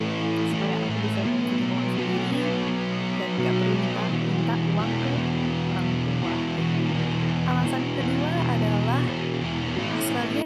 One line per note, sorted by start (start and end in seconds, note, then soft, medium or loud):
0.00 0.52 E3 medium
0.00 0.53 A3 medium
0.52 1.22 A2 medium
0.52 0.89 E3 medium
0.52 0.88 A3 medium
0.89 1.23 E3 medium
0.89 1.23 A3 medium
1.25 1.95 B2 medium
1.25 1.97 F#3 loud
1.25 1.98 B3 loud
1.97 2.67 B2 medium
1.97 2.33 F#3 medium
1.97 2.31 B3 loud
2.32 3.37 F#3 medium
2.32 3.39 B3 medium
3.38 4.07 B2 medium
3.38 3.74 F#3 medium
3.38 3.73 B3 medium
3.73 4.08 F#3 medium
3.73 7.23 B3 medium
4.09 4.79 E2 medium
4.09 4.79 B2 medium
4.09 4.81 E3 medium
4.79 6.21 E2 medium
4.79 5.16 B2 medium
4.79 5.15 E3 medium
5.15 6.21 B2 medium
5.15 6.23 E3 medium
6.22 6.91 E2 medium
6.22 6.58 B2 medium
6.22 6.57 E3 medium
6.58 6.92 B2 medium
6.58 6.94 E3 medium
6.92 7.62 E2 medium
6.92 7.63 B2 medium
6.92 7.65 E3 medium
7.64 8.35 E2 medium
7.64 8.01 B2 medium
7.64 8.00 E3 medium
8.00 9.06 B2 medium
8.00 9.07 E3 medium
9.06 9.75 E2 medium
9.06 9.43 B2 medium
9.06 9.40 E3 medium
9.42 9.77 B2 medium
9.42 9.75 E3 medium
9.77 10.43 A2 medium
9.77 10.43 E3 medium
9.77 10.43 A3 medium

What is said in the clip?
Supaya aku bisa punya uang sendiri dan gak perlu minta minta uang ke orang tua. Alasan kedua adalah Australia